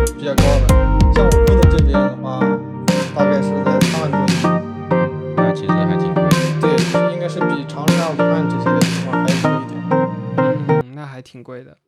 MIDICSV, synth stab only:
0, 0, Header, 1, 2, 480
1, 0, Start_track
1, 0, Key_signature, -2, "minor"
1, 0, Tempo, 625000
1, 1491, Time_signature, 4, 2, 24, 8
1, 8302, End_track
2, 0, Start_track
2, 0, Title_t, "Synth stab"
2, 0, Program_c, 0, 62
2, 289, Note_on_c, 0, 51, 82
2, 291, Note_on_c, 0, 60, 74
2, 294, Note_on_c, 0, 70, 88
2, 387, Note_off_c, 0, 51, 0
2, 388, Note_off_c, 0, 60, 0
2, 389, Note_off_c, 0, 70, 0
2, 529, Note_on_c, 0, 51, 91
2, 531, Note_on_c, 0, 60, 84
2, 533, Note_on_c, 0, 70, 101
2, 861, Note_off_c, 0, 51, 0
2, 862, Note_off_c, 0, 60, 0
2, 863, Note_off_c, 0, 70, 0
2, 888, Note_on_c, 0, 51, 83
2, 890, Note_on_c, 0, 60, 73
2, 893, Note_on_c, 0, 70, 91
2, 986, Note_off_c, 0, 51, 0
2, 987, Note_off_c, 0, 60, 0
2, 988, Note_off_c, 0, 70, 0
2, 1249, Note_on_c, 0, 51, 77
2, 1251, Note_on_c, 0, 60, 68
2, 1254, Note_on_c, 0, 70, 85
2, 1347, Note_off_c, 0, 51, 0
2, 1348, Note_off_c, 0, 60, 0
2, 1349, Note_off_c, 0, 70, 0
2, 1489, Note_on_c, 0, 55, 97
2, 1491, Note_on_c, 0, 62, 90
2, 1493, Note_on_c, 0, 70, 107
2, 1586, Note_off_c, 0, 55, 0
2, 1587, Note_off_c, 0, 62, 0
2, 1588, Note_off_c, 0, 70, 0
2, 1849, Note_on_c, 0, 55, 79
2, 1851, Note_on_c, 0, 62, 69
2, 1854, Note_on_c, 0, 70, 84
2, 1946, Note_off_c, 0, 55, 0
2, 1948, Note_off_c, 0, 62, 0
2, 1949, Note_off_c, 0, 70, 0
2, 2209, Note_on_c, 0, 55, 78
2, 2212, Note_on_c, 0, 62, 70
2, 2215, Note_on_c, 0, 70, 86
2, 2307, Note_off_c, 0, 55, 0
2, 2308, Note_off_c, 0, 62, 0
2, 2309, Note_off_c, 0, 70, 0
2, 2450, Note_on_c, 0, 55, 94
2, 2451, Note_on_c, 0, 62, 83
2, 2454, Note_on_c, 0, 70, 102
2, 2782, Note_off_c, 0, 55, 0
2, 2783, Note_off_c, 0, 62, 0
2, 2784, Note_off_c, 0, 70, 0
2, 2810, Note_on_c, 0, 55, 77
2, 2813, Note_on_c, 0, 62, 70
2, 2814, Note_on_c, 0, 70, 85
2, 2907, Note_off_c, 0, 55, 0
2, 2908, Note_off_c, 0, 62, 0
2, 2909, Note_off_c, 0, 70, 0
2, 3170, Note_on_c, 0, 55, 75
2, 3172, Note_on_c, 0, 62, 67
2, 3175, Note_on_c, 0, 70, 82
2, 3267, Note_off_c, 0, 55, 0
2, 3268, Note_off_c, 0, 62, 0
2, 3269, Note_off_c, 0, 70, 0
2, 3408, Note_on_c, 0, 53, 97
2, 3410, Note_on_c, 0, 63, 85
2, 3413, Note_on_c, 0, 67, 109
2, 3506, Note_off_c, 0, 53, 0
2, 3507, Note_off_c, 0, 63, 0
2, 3508, Note_off_c, 0, 67, 0
2, 3768, Note_on_c, 0, 53, 77
2, 3770, Note_on_c, 0, 63, 73
2, 3773, Note_on_c, 0, 67, 87
2, 3866, Note_off_c, 0, 53, 0
2, 3867, Note_off_c, 0, 63, 0
2, 3868, Note_off_c, 0, 67, 0
2, 4128, Note_on_c, 0, 53, 78
2, 4130, Note_on_c, 0, 63, 72
2, 4132, Note_on_c, 0, 67, 83
2, 4226, Note_off_c, 0, 53, 0
2, 4227, Note_off_c, 0, 63, 0
2, 4228, Note_off_c, 0, 67, 0
2, 4367, Note_on_c, 0, 53, 91
2, 4369, Note_on_c, 0, 63, 86
2, 4372, Note_on_c, 0, 67, 102
2, 4701, Note_off_c, 0, 53, 0
2, 4701, Note_off_c, 0, 63, 0
2, 4703, Note_off_c, 0, 67, 0
2, 4728, Note_on_c, 0, 53, 77
2, 4731, Note_on_c, 0, 63, 69
2, 4733, Note_on_c, 0, 67, 86
2, 4826, Note_off_c, 0, 53, 0
2, 4827, Note_off_c, 0, 63, 0
2, 4828, Note_off_c, 0, 67, 0
2, 5088, Note_on_c, 0, 53, 75
2, 5090, Note_on_c, 0, 63, 69
2, 5092, Note_on_c, 0, 67, 84
2, 5186, Note_off_c, 0, 53, 0
2, 5187, Note_off_c, 0, 63, 0
2, 5188, Note_off_c, 0, 67, 0
2, 5329, Note_on_c, 0, 53, 96
2, 5331, Note_on_c, 0, 62, 89
2, 5334, Note_on_c, 0, 70, 102
2, 5426, Note_off_c, 0, 53, 0
2, 5428, Note_off_c, 0, 62, 0
2, 5429, Note_off_c, 0, 70, 0
2, 5689, Note_on_c, 0, 53, 78
2, 5690, Note_on_c, 0, 62, 69
2, 5693, Note_on_c, 0, 70, 83
2, 5786, Note_off_c, 0, 53, 0
2, 5787, Note_off_c, 0, 62, 0
2, 5788, Note_off_c, 0, 70, 0
2, 6049, Note_on_c, 0, 53, 77
2, 6051, Note_on_c, 0, 62, 72
2, 6053, Note_on_c, 0, 70, 86
2, 6146, Note_off_c, 0, 53, 0
2, 6147, Note_off_c, 0, 62, 0
2, 6149, Note_off_c, 0, 70, 0
2, 6288, Note_on_c, 0, 53, 92
2, 6290, Note_on_c, 0, 62, 85
2, 6293, Note_on_c, 0, 70, 101
2, 6621, Note_off_c, 0, 53, 0
2, 6622, Note_off_c, 0, 62, 0
2, 6623, Note_off_c, 0, 70, 0
2, 6649, Note_on_c, 0, 53, 78
2, 6651, Note_on_c, 0, 62, 68
2, 6654, Note_on_c, 0, 70, 85
2, 6746, Note_off_c, 0, 53, 0
2, 6747, Note_off_c, 0, 62, 0
2, 6749, Note_off_c, 0, 70, 0
2, 7009, Note_on_c, 0, 53, 71
2, 7011, Note_on_c, 0, 62, 68
2, 7014, Note_on_c, 0, 70, 82
2, 7106, Note_off_c, 0, 53, 0
2, 7107, Note_off_c, 0, 62, 0
2, 7109, Note_off_c, 0, 70, 0
2, 7248, Note_on_c, 0, 51, 99
2, 7252, Note_on_c, 0, 60, 88
2, 7254, Note_on_c, 0, 70, 105
2, 7346, Note_off_c, 0, 51, 0
2, 7348, Note_off_c, 0, 60, 0
2, 7349, Note_off_c, 0, 70, 0
2, 7609, Note_on_c, 0, 51, 76
2, 7612, Note_on_c, 0, 60, 70
2, 7614, Note_on_c, 0, 70, 90
2, 7706, Note_off_c, 0, 51, 0
2, 7708, Note_off_c, 0, 60, 0
2, 7709, Note_off_c, 0, 70, 0
2, 7967, Note_on_c, 0, 51, 76
2, 7970, Note_on_c, 0, 60, 70
2, 7973, Note_on_c, 0, 70, 85
2, 8066, Note_off_c, 0, 51, 0
2, 8067, Note_off_c, 0, 60, 0
2, 8068, Note_off_c, 0, 70, 0
2, 8207, Note_on_c, 0, 51, 91
2, 8209, Note_on_c, 0, 60, 86
2, 8212, Note_on_c, 0, 70, 99
2, 8302, Note_off_c, 0, 51, 0
2, 8302, Note_off_c, 0, 60, 0
2, 8302, Note_off_c, 0, 70, 0
2, 8302, End_track
0, 0, End_of_file